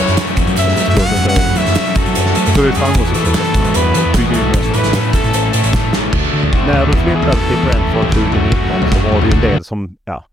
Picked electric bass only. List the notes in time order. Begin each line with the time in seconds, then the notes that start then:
0.08 F#2
0.18 F#3
0.37 F#2
0.48 F#3
0.57 F#2
0.78 F#3
0.87 F#2
0.97 F#3
1.17 F#2
1.37 F#2
1.56 F#3
1.67 F#2
1.77 F#3
1.96 F#2
2.07 F#3
2.17 F#2
2.37 F#3
2.46 F#2
2.55 F#3
2.76 F#2
2.95 E2
3.15 E3
3.25 E2
3.35 E3
3.55 E2
3.65 E3
3.75 E2
3.95 E3
4.05 E2
4.14 E3
4.34 B1
4.54 A1
4.74 A2
4.84 A1
4.95 A2
5.14 A1
5.25 A2
5.34 A1
5.54 A2
5.64 A1
5.73 A2
5.93 A1
6.13 D2
6.33 D3
6.53 D2
6.73 D2
6.93 E2
7.13 E3
7.32 E2
7.53 E3
7.72 E2
7.93 E3
8.12 E2
8.33 F#2
8.52 F#2
8.73 F#3
8.92 F#2
9.12 E2
9.32 D2
9.52 D3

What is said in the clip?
Uh, för att jag tror att detta är jag tror det är ett framgångsrecept att kunna använda och bygga in mer sådana saker. När du flyttade till Brentford 2019 så var det ju en del som ja,